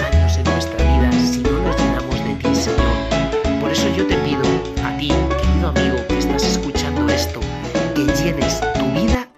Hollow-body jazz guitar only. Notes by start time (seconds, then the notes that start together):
0.00 G#4 E5
0.47 E4 C#5
0.79 E4 B4
1.00 B3 G#4
1.45 C#4 A4
1.66 E4 C#5
1.78 E4 C#5
2.45 E4 B4
2.66 C#4 A4
2.78 E4 C#5
3.12 G#4 E5
3.33 A4 F#5
3.44 G#4 E5
3.66 E4 C#5
3.78 E4 C#5
3.99 D4 B4
4.12 C#4 A4
4.32 C#4 A4
5.10 E4 C#5
5.30 F#4 D5
5.76 F#4 C#5
6.10 D4 B4
6.30 C#4 A4
6.75 B3 G#4
6.96 D4 B4
7.08 G#4 D5
7.75 E4 C#5
7.95 D4 B4
8.08 E4 C#5
8.41 G#4 E5
8.62 A4 F#5
8.75 G#4 E5
8.96 E4 C#5